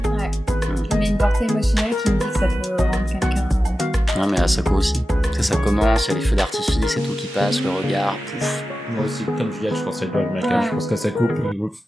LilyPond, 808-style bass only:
\new Staff \with { instrumentName = "808-style bass" } { \clef bass \time 4/4 \key bes \phrygian \tempo 4 = 104 aes,,8. aes,,8. ges,,8 r4. aes,,16 r16 | b,,8 r16 bes,,8. b,,8 b,,8 r4 b,,8 | des,8. des,8. ces,8 r4. des,16 r16 | r1 |
r1 | }